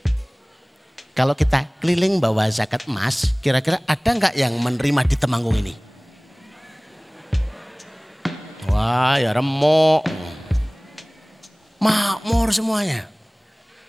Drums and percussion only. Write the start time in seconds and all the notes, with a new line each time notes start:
0.05 kick, closed hi-hat
0.98 closed hi-hat
1.41 kick
1.88 closed hi-hat
2.80 closed hi-hat
3.23 kick
3.70 closed hi-hat
4.15 closed hi-hat
4.62 closed hi-hat
5.05 kick
5.51 kick, snare
7.33 kick, closed hi-hat
7.79 shaker
8.25 finger snap, snare, closed hi-hat
8.69 kick, shaker
9.15 closed hi-hat
9.61 shaker
10.06 finger snap, snare, closed hi-hat
10.51 kick, shaker
10.98 closed hi-hat
11.43 shaker
11.89 finger snap, snare, closed hi-hat
12.32 kick, shaker